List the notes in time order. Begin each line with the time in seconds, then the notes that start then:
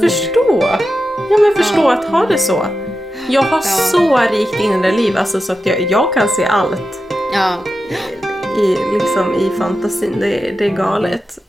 0.06 C3 E4 G4 C5
0.42 G4
0.61 G3 D5
0.79 C5
1.17 C3 G4
1.37 A4
1.56 G4
1.74 G3 E4
2.07 G3
2.29 C3 E4 G4 C5
2.65 G4
2.86 G3
3.41 C3 E4 G4
3.78 A#4
3.97 G3 D#5
4.17 C5
4.32 G4
4.53 C3 E4 G4 C5
4.86 E4
4.97 G4
5.08 G3
5.65 C3 C5
6.20 G3 C5
6.56 G4
6.76 C3 E4 G4
7.10 G4 C5
7.34 G3
7.65 A#4
7.90 C3 G4
8.23 G4
8.43 G3 C5
8.76 G4 C5
9.00 F3 C4 F4 A4 C5
9.35 F4
9.57 A3
10.13 C3 A4
10.67 E3
11.01 F3